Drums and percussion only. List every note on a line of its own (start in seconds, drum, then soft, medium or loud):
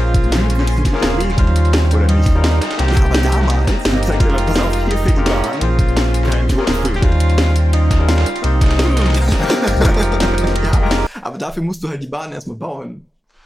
0.14 kick loud
0.14 closed hi-hat medium
0.14 ride medium
0.14 tambourine medium
0.24 tambourine soft
0.32 snare loud
0.32 closed hi-hat loud
0.32 ride medium
0.50 closed hi-hat medium
0.50 ride medium
0.50 tambourine medium
0.59 snare medium
0.67 closed hi-hat loud
0.67 ride medium
0.85 kick medium
0.85 snare soft
0.85 closed hi-hat medium
0.85 ride medium
0.85 tambourine medium
0.94 snare medium
1.02 snare loud
1.02 closed hi-hat loud
1.02 ride medium
1.20 closed hi-hat medium
1.20 ride medium
1.20 tambourine medium
1.30 snare soft
1.30 tambourine soft
1.38 kick loud
1.38 closed hi-hat loud
1.38 ride medium
1.47 ride soft
1.56 closed hi-hat medium
1.56 ride medium
1.56 tambourine medium
1.65 ride soft
1.65 tambourine soft
1.73 snare loud
1.73 closed hi-hat loud
1.73 ride medium
1.91 closed hi-hat medium
1.91 ride medium
1.91 tambourine medium
2.09 closed hi-hat medium
2.09 ride medium
2.26 kick loud
2.26 closed hi-hat medium
2.26 ride medium
2.26 tambourine medium
2.44 snare loud
2.44 closed hi-hat loud
2.44 ride medium
2.62 snare loud
2.62 closed hi-hat medium
2.62 ride medium
2.62 tambourine medium
2.71 snare loud
2.71 ride medium
2.71 tambourine soft
2.79 snare loud
2.79 closed hi-hat medium
2.79 ride medium
2.88 snare loud
2.88 ride medium
2.97 kick loud
2.97 closed hi-hat medium
2.97 ride medium
2.97 tambourine medium
3.06 tambourine soft
3.14 snare loud
3.14 closed hi-hat medium
3.14 ride medium
3.32 closed hi-hat medium
3.32 ride medium
3.32 tambourine medium
3.41 snare medium
3.50 closed hi-hat medium
3.50 ride medium
3.67 kick medium
3.67 snare loud
3.67 snare soft
3.67 closed hi-hat medium
3.67 ride medium
3.67 tambourine medium
3.85 snare loud
3.85 closed hi-hat medium
3.85 ride medium
4.03 closed hi-hat medium
4.03 ride medium
4.03 tambourine medium
4.12 snare soft
4.12 tambourine soft
4.20 kick loud
4.20 closed hi-hat medium
4.20 ride medium
4.30 ride soft
4.38 closed hi-hat medium
4.38 ride medium
4.38 tambourine medium
4.47 ride soft
4.47 tambourine soft
4.56 snare loud
4.56 closed hi-hat medium
4.56 ride medium
4.73 closed hi-hat medium
4.73 ride medium
4.73 tambourine medium
4.91 closed hi-hat medium
4.91 ride medium
5.08 kick loud
5.08 closed hi-hat medium
5.08 ride medium
5.08 tambourine medium
5.26 snare loud
5.26 closed hi-hat medium
5.26 ride medium
5.44 closed hi-hat medium
5.44 ride medium
5.44 tambourine medium
5.53 snare soft
5.53 tambourine soft
5.61 closed hi-hat medium
5.61 ride medium
5.79 kick loud
5.79 closed hi-hat medium
5.79 ride medium
5.79 tambourine medium
5.88 tambourine soft
5.97 snare loud
5.97 closed hi-hat medium
5.97 ride medium
6.14 closed hi-hat medium
6.14 ride medium
6.14 tambourine medium
6.23 snare medium
6.32 closed hi-hat medium
6.32 ride medium
6.49 kick medium
6.49 snare soft
6.49 closed hi-hat medium
6.49 ride medium
6.49 tambourine medium
6.59 snare medium
6.67 snare loud
6.67 closed hi-hat medium
6.67 ride medium
6.85 closed hi-hat medium
6.85 ride medium
6.85 tambourine medium
6.94 snare soft
6.94 tambourine soft
7.02 kick loud
7.02 closed hi-hat loud
7.02 ride medium
7.12 ride soft
7.20 closed hi-hat medium
7.20 ride medium
7.20 tambourine medium
7.29 ride soft
7.29 tambourine soft
7.38 snare loud
7.38 closed hi-hat medium
7.38 ride medium
7.56 closed hi-hat medium
7.56 ride medium
7.56 tambourine medium
7.73 closed hi-hat medium
7.73 ride medium
7.91 kick loud
7.91 snare loud
7.91 closed hi-hat medium
7.91 ride medium
7.91 tambourine medium
8.09 snare loud
8.09 closed hi-hat medium
8.09 ride medium
8.18 snare loud
8.18 ride medium
8.26 closed hi-hat medium
8.26 tambourine medium
8.36 ride medium
8.36 tambourine soft
8.44 closed hi-hat loud
8.44 ride medium
8.61 kick loud
8.61 snare medium
8.61 closed hi-hat medium
8.61 ride medium
8.61 tambourine medium
8.66 snare medium
8.66 ride medium
8.71 snare loud
8.71 ride medium
8.71 tambourine soft
8.79 snare loud
8.79 closed hi-hat medium
8.79 ride medium
8.97 snare medium
8.97 closed hi-hat medium
8.97 ride medium
8.97 tambourine medium
9.01 snare medium
9.01 ride medium
9.06 snare medium
9.06 ride medium
9.06 tambourine soft
9.10 snare medium
9.10 ride medium
9.14 closed hi-hat loud
9.14 ride medium
9.32 kick medium
9.32 snare loud
9.32 snare soft
9.32 closed hi-hat medium
9.32 ride medium
9.32 tambourine medium
9.50 snare loud
9.50 closed hi-hat loud
9.50 ride medium
9.67 closed hi-hat medium
9.67 ride medium
9.67 tambourine medium
9.77 tambourine soft
9.85 kick loud
9.85 closed hi-hat loud
9.85 ride medium
9.94 closed hi-hat soft
9.94 ride soft
10.03 closed hi-hat medium
10.03 ride medium
10.03 tambourine medium
10.12 ride soft
10.12 tambourine soft
10.20 snare loud
10.20 closed hi-hat loud
10.20 ride medium
10.38 closed hi-hat medium
10.38 ride medium
10.38 tambourine medium
10.47 snare soft
10.47 closed hi-hat soft
10.47 tambourine soft
10.55 closed hi-hat medium
10.55 ride medium
10.65 closed hi-hat soft
10.73 kick loud
10.73 closed hi-hat medium
10.73 ride medium
10.73 tambourine medium
10.91 snare loud
10.91 closed hi-hat loud
10.91 ride medium